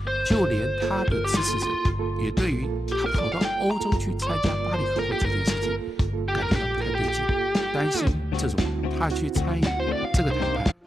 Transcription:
Already playing: G1
0.07 C5
0.30 G1 A#3 F4 A4, kick, snare, closed hi-hat
0.82 A#3 F4 A4, closed hi-hat
1.08 G1 A#4, kick
1.24 G4
1.34 F4, snare, closed hi-hat
1.47 A#3 F4 A4
1.63 F4
1.73 muted fingered electric bass stroke
1.85 G1, kick, closed hi-hat
1.99 A#3 F4 A4
2.37 A#1, kick, snare, closed hi-hat
2.63 A#3 F4 A4
2.88 closed hi-hat
2.92 G4
3.06 A#4
3.14 G1 A#3 F4 A4, kick
3.18 D5
3.32 F5
3.41 G5, snare, closed hi-hat
3.71 A#5
3.80 A#3 F4 A4, muted fingered electric bass stroke
3.92 G1, kick, closed hi-hat
4.22 D5
4.44 G1 A#3 F4 A#4, kick, snare, closed hi-hat
4.74 C5
4.96 A#3 F4 A4 A#4, closed hi-hat
5.12 G4
5.22 G1 A#4, kick
5.47 A#4, snare, closed hi-hat
5.61 A#3 F4 A4
5.87 muted fingered electric bass stroke
5.99 G1, kick, closed hi-hat
6.12 A#3 F4 A4
6.28 G4
6.42 A#4
6.51 A#1, kick, snare, closed hi-hat
6.56 G4
6.77 A#3 F4 A4
6.82 A#4
6.95 G4
7.04 closed hi-hat
7.08 G4
7.29 G1 A#3 F4 A4, kick
7.55 snare, closed hi-hat
7.94 A#3 F4 A4, muted fingered electric bass stroke
8.07 D2, kick, closed hi-hat
8.32 D3 A3 C4 F#4, snare
8.58 D2 C4 E4 F#4, kick, snare, closed hi-hat
8.84 D3 A3 C4 F#4
9.10 C4 E4 F#4, closed hi-hat
9.35 D2 D3 A3 C4 F#4, kick
9.62 snare, closed hi-hat
9.67 F#5
9.76 C4 E4 F#4 C5
9.87 D3 A3 C4 F#4
9.92 D5
10.02 F5, muted fingered electric bass stroke
10.14 C2 F5, kick, closed hi-hat
10.28 D4 D#4 A#4 C5
10.40 C3 A#3 D#4 G4 C5, snare
10.56 F5
10.66 D#2, kick, snare, closed hi-hat

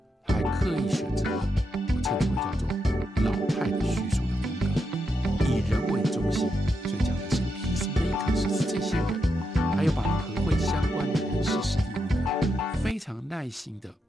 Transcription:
0.29 E1 E3 G3 A3 D4 F#4 F#5 A5, muted hollow-body jazz guitar stroke, kick, closed hi-hat
0.45 G3 D4 F#4 A4, closed hi-hat
0.61 G3 A3 D4 F#4, muted hollow-body jazz guitar stroke, muted clean electric guitar stroke, kick, closed hi-hat
0.77 G3, muted hollow-body jazz guitar stroke, muted fingered electric bass stroke, closed hi-hat
0.93 muted hollow-body jazz guitar stroke, snare, closed hi-hat
1.09 A1
1.25 G3 A3 D4 F#4 B4, open hi-hat
1.41 G1, muted hollow-body jazz guitar stroke, closed hi-hat
1.56 muted hollow-body jazz guitar stroke, muted clean electric guitar stroke, kick, closed hi-hat
1.74 G3, muted hollow-body jazz guitar stroke, muted fingered electric bass stroke, closed hi-hat
1.88 E1 B3, kick, closed hi-hat
2.05 G3 D4 F#4 A4, snare, closed hi-hat
2.20 B1 G3, muted hollow-body jazz guitar stroke, snare, closed hi-hat
2.37 G3 D4 F#4 A4, closed hi-hat
2.52 D#1, muted hollow-body jazz guitar stroke, muted clean electric guitar stroke, closed hi-hat
2.69 G3, muted hollow-body jazz guitar stroke, closed hi-hat
2.85 E1 G3 A3 D4 F#4, kick, closed hi-hat
3.02 muted clean electric guitar stroke
3.17 G1 G3 A3 D4 F#4, kick, closed hi-hat
3.33 G3, closed hi-hat
3.49 snare, closed hi-hat
3.65 G3, muted fingered electric bass stroke, closed hi-hat
3.80 A1, muted clean electric guitar stroke, open hi-hat
3.97 A3, closed hi-hat
4.12 B1, muted clean electric guitar stroke, kick, closed hi-hat
4.44 B3, snare, closed hi-hat
4.61 G1 G3, snare, closed hi-hat
4.76 snare, closed hi-hat
4.93 E3, closed hi-hat
5.08 B1, muted clean electric guitar stroke, closed hi-hat
5.25 D#1 G3, closed hi-hat
5.40 E1 E3 G3 A3 D4 G4, kick, closed hi-hat
5.58 closed hi-hat
5.72 G3 A3 D4 F#4, muted clean electric guitar stroke, kick, closed hi-hat
5.89 G3, muted fingered electric bass stroke, closed hi-hat
6.04 snare, closed hi-hat
6.20 A1, closed hi-hat
6.36 A3, open hi-hat
6.52 G1, closed hi-hat
6.68 muted clean electric guitar stroke, kick, closed hi-hat
6.85 G3, muted fingered electric bass stroke, closed hi-hat
7.00 E1 B3, kick, closed hi-hat
7.17 snare, closed hi-hat
7.32 B1 G3, snare, closed hi-hat
7.50 closed hi-hat
7.63 D#1, muted clean electric guitar stroke, closed hi-hat
7.81 G3, closed hi-hat
7.96 E1 G3 A3 D4 F#4, muted hollow-body jazz guitar stroke, kick, closed hi-hat
8.13 G3 D4 F#4 A4, muted clean electric guitar stroke
8.28 G1 G3 A3 D4 F#4, kick, closed hi-hat
8.45 G3, muted hollow-body jazz guitar stroke, closed hi-hat
8.60 muted hollow-body jazz guitar stroke, snare, closed hi-hat
8.77 G3, muted fingered electric bass stroke, closed hi-hat
8.92 A1 G3 D4 F#4 B4, muted clean electric guitar stroke, open hi-hat
9.09 A3, muted hollow-body jazz guitar stroke, closed hi-hat
9.23 E2, muted clean electric guitar stroke, kick, closed hi-hat
9.41 muted hollow-body jazz guitar stroke
9.54 E2 G3 B3 D4 F#4 A4, kick, snare, closed hi-hat
9.72 G2 G3, muted hollow-body jazz guitar stroke, closed hi-hat
9.87 G1, muted hollow-body jazz guitar stroke, snare, closed hi-hat
10.04 G1 E3 G3 D4 F#4 A4, closed hi-hat
10.19 muted clean electric guitar stroke, muted hollow-body jazz guitar stroke, closed hi-hat
10.36 E1 G3, muted hollow-body jazz guitar stroke, closed hi-hat
10.51 E1 E3 G3 A3 D4 F#4, muted hollow-body jazz guitar stroke, kick, closed hi-hat
10.67 G3 D4 F#4 A4, closed hi-hat
10.83 G3 A3 D4 F#4, muted hollow-body jazz guitar stroke, muted clean electric guitar stroke, kick, closed hi-hat
11.00 G3, muted hollow-body jazz guitar stroke, muted fingered electric bass stroke, closed hi-hat
11.14 muted hollow-body jazz guitar stroke, snare, closed hi-hat
11.32 A1, closed hi-hat
11.46 G3 A3 D4 F#4 B4, open hi-hat
11.63 G1, muted hollow-body jazz guitar stroke, closed hi-hat
11.77 muted hollow-body jazz guitar stroke, muted clean electric guitar stroke, kick, closed hi-hat
11.94 G3, muted hollow-body jazz guitar stroke, muted fingered electric bass stroke, closed hi-hat
12.10 E1 B3, kick, closed hi-hat
12.26 G3 D4 F#4 A4, snare, closed hi-hat
12.42 B1 G3, muted hollow-body jazz guitar stroke, snare, closed hi-hat
12.59 G3 D4 F#4 A4
12.73 D#1, muted hollow-body jazz guitar stroke, muted clean electric guitar stroke, closed hi-hat

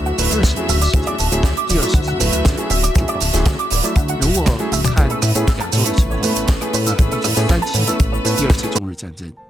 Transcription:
Already playing: D2 F#3 A3 E4 F#4 E5
0.06 F#5, shaker
0.18 D1 F#3 A3 E4 B4, open hi-hat, shaker
0.31 D2, closed hi-hat, shaker
0.43 D2, kick, snare, closed hi-hat, shaker
0.56 F#3 A3 C#4 E4 G#4, closed hi-hat, shaker
0.69 D1 E5, open hi-hat, shaker
0.81 D5, closed hi-hat, shaker
0.93 D2 F#3 A3 C#4 E4 G#4, kick, closed hi-hat, shaker
1.06 D5, closed hi-hat, shaker
1.18 D1 A5, open hi-hat, shaker
1.32 D1 F#3 A3 C#4 E4 G#4, closed hi-hat, shaker
1.43 D2 D5, kick, snare, closed hi-hat, shaker
1.57 D6, closed hi-hat, shaker
1.69 D1 D5, open hi-hat, shaker
1.82 F#3 A3 E4 D5, closed hi-hat, shaker
1.94 D2 F#5, kick, closed hi-hat, shaker
2.07 F#5, shaker
2.19 D1 F#3 A3 E4 B4, open hi-hat, shaker
2.33 D2, closed hi-hat, shaker
2.45 D2, kick, snare, closed hi-hat, shaker
2.57 F#3 A3 C#4 E4 G#4, closed hi-hat, shaker
2.70 D1 E5, open hi-hat, shaker
2.83 D5, closed hi-hat, shaker
2.95 D2 F#3 A3 C#4 E4 G#4, kick, closed hi-hat, shaker
3.08 D5, closed hi-hat, shaker
3.21 D1 A5, open hi-hat, shaker
3.33 D1 F#3 A3 C#4 E4 G#4, snare, closed hi-hat, shaker
3.46 D2 D5, kick, snare, closed hi-hat, shaker
3.59 D6, closed hi-hat, shaker
3.70 D1 D5, open hi-hat, shaker
3.83 F#3 A3 E4 D5, closed hi-hat, shaker
3.96 D2 F#5, kick, closed hi-hat, shaker
4.08 F#5, closed hi-hat, shaker
4.22 D1, open hi-hat, shaker
4.34 D2, closed hi-hat, shaker
4.46 D2, kick, snare, closed hi-hat, high tom, shaker
4.59 F#3 A3 C#4 E4 G#4, closed hi-hat, high tom, shaker
4.72 D1 E5, open hi-hat, shaker
4.84 D5, closed hi-hat, mid tom, shaker
4.97 A1 A3 B3 C#4 E4 G#4 A4 B4, kick, closed hi-hat, shaker
5.10 A4, closed hi-hat, shaker
5.22 A2 E5, cross-stick, open hi-hat, shaker
5.35 A2 A3 B3 C#4 E4 G#4, closed hi-hat, shaker
5.48 A1 A4, kick, snare, closed hi-hat, shaker
5.60 A5, closed hi-hat, shaker
5.72 A2 A4, open hi-hat, shaker
5.85 A3 B3 C#4 E4 A4, closed hi-hat, shaker
5.98 A1 C#5, kick, closed hi-hat, shaker
6.11 C#5, shaker
6.23 A2 A3 B3 C#4 E4 B4, open hi-hat, shaker
6.35 A1, closed hi-hat, shaker
6.48 A1, kick, snare, closed hi-hat, shaker
6.61 A3 B3 C#4 E4 G#4, cross-stick, closed hi-hat, shaker
6.73 A2 B4, open hi-hat, shaker
6.86 A4, closed hi-hat, shaker
6.98 A1 A3 B3 C#4 E4 G#4, kick, closed hi-hat, shaker
7.12 A4, closed hi-hat, shaker
7.24 A2 E5, cross-stick, open hi-hat, shaker
7.36 A2 A3 B3 C#4 E4 G#4, snare, closed hi-hat, shaker
7.49 A1 A4, kick, snare, closed hi-hat, shaker
7.62 A5, closed hi-hat, shaker
7.74 A2 A4, open hi-hat, shaker
7.87 A3 B3 C#4 E4 A4, closed hi-hat, shaker
8.00 A1 C#5, kick, closed hi-hat, shaker
8.12 C#5, shaker
8.24 A2 A3 B3 C#4 E4 B4, open hi-hat, shaker
8.37 A1, closed hi-hat, shaker
8.50 A1, kick, snare, closed hi-hat, shaker
8.62 A3 B3 C#4 E4 G#4, cross-stick, closed hi-hat, shaker
8.75 A2 B4

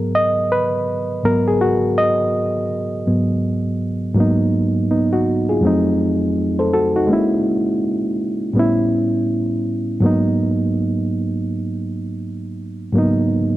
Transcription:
Already playing: G#2 F#3 B3 G#4 A#4
0.15 D#5
0.52 B4
1.24 G#2 F#3 B3 A#4
1.48 G#4
1.61 F#4
1.98 D#5
3.07 G#2 F#3 B3
4.14 G#2 F#3 A#3
4.19 B3 D#4
4.91 B3 D#4
5.13 D#4 F#4
5.49 F4 G#4
5.61 F2 F#3 A3
5.65 C4 D#4
6.59 A4 C5
6.73 F#4 A4
6.96 D#4 F#4
7.07 G#3 A#3 C#4
7.13 E4
8.53 A2 G3 B3
8.58 C#4 E4
10.00 G#2 F#3 A#3
10.05 B3 D#4
12.92 G#2 F#3 A#3
12.97 B3 D#4

